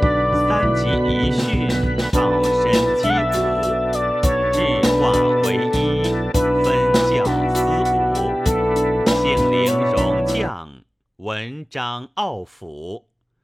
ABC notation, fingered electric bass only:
X:1
M:7/8
L:1/8
Q:1/4=100
K:Bm
V:1 name="Fingered electric bass" clef=bass
B,,,2 B,,, B,,2 B,,,2 | B,,,3 B,,,4 | B,,,2 B,,, B,,2 B,,,2 | B,,,3 B,,,4 |
B,,,2 B,,, B,,2 B,,,2 |]